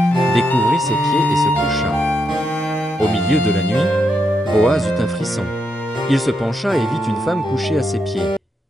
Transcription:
Already playing: F3 G5
0.13 C3 D#4 F4 C5 A5
0.50 A#5
0.85 D3 A#5
1.56 D2 D4 F4 A#4 F5
1.92 G5
2.27 D#3 C4 D#4 A#4 G5
3.00 F2 C4 D#4 A4 F5
3.06 G5
3.13 F5
3.71 G2 A#3 D4 C5
3.75 A#4
4.09 D5
4.46 F2 C4 F4 A4 D#5
4.83 C5
5.20 A#2 A#4
5.95 C3 D4 F4 A#4
6.69 A2 D4 F4 A#4 A5
7.43 G2 G5
7.64 D#5
7.80 F5
8.00 D#5
8.17 G3 D4 G4 A#4 D5

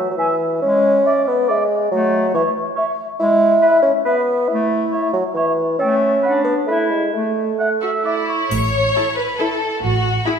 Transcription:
Already playing: F#3
0.11 F#3
0.17 E3 E5 G#5
0.62 G#3 C#4
1.06 D5 E5
1.27 B3
1.48 G#3 D5 E5
1.92 F#3 A3
2.34 E3 C#5 E5
2.76 C#5 E5
3.19 G#3 E4
3.62 B4 E5
3.83 C#4
4.05 B3 B4 E5
4.48 A3 E4
4.92 C#5 E5
5.13 F#3
5.34 E3 C#5 E5
5.79 A3 C#4 A4 G5
6.23 D4 B4 F#5
6.44 B3
6.67 A3 E4 B4 E5
6.90 G#3
7.13 A3
7.60 E5 F#5
7.81 F#4 E5
8.05 E4 D5 E5
8.28 C#5
8.51 A1 A2 C#5, triangle
8.95 E4 A4 A5
9.17 B4
9.38 E4 A4 A5
9.82 A1 A2 F#4
10.25 E4 G#4 B5

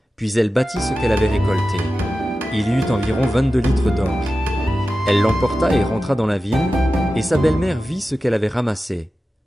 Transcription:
0.55 F5
0.75 C2 B3 D4 E4 G4 G5, high bongo, high conga
0.96 A5, high conga, high timbale
1.17 high bongo, high conga, high timbale
1.27 B3 D4 E4 G4 A#5
1.37 G2 B5, high conga
1.58 high bongo, high conga, high timbale
1.78 B3 D4 E4 G4, high conga, high timbale
1.93 F#5
1.99 D2 G5, high bongo, low bongo, high conga, high timbale, low timbale
2.19 B3 D4 E4 G4
2.41 E5, high bongo, high conga, high timbale
2.61 F5, high bongo, high conga
2.71 A3 C4 E4 F4
2.82 high bongo, high conga, high timbale
3.02 C#2, high bongo, high conga, high timbale
3.11 A3 C4 E4 G4
3.23 high bongo, high conga, high timbale
3.44 high conga
3.63 C2 G#3 B3 F4 G4, high bongo, low bongo, high conga, high timbale, low timbale
3.85 F5, high bongo, high conga
4.04 B3 D4 E4 G4 G5, high bongo, high conga
4.26 A5, high conga, high timbale
4.46 high bongo, high conga, high timbale
4.57 B3 D4 E4 G4
4.67 G2 B5, high conga
4.88 C6, high bongo, high conga, high timbale
5.07 B3 D4 E4 G4, high conga, high timbale
5.28 C2, high bongo, low bongo, high conga, high timbale
5.49 B3 D4 E4 G4
5.69 C2 C4 E4 G4 G5, low bongo, high conga, high timbale
6.52 C2 C4 E4 G4 G5, low bongo, high conga, high timbale
6.72 C2 C4 E4 G4 G5, low bongo, high conga, high timbale
6.93 C2 C4 E4 G4 G5, low bongo, high conga, high timbale
7.34 C2 B3 D4 E4 G4 C6, low bongo, low conga, low timbale

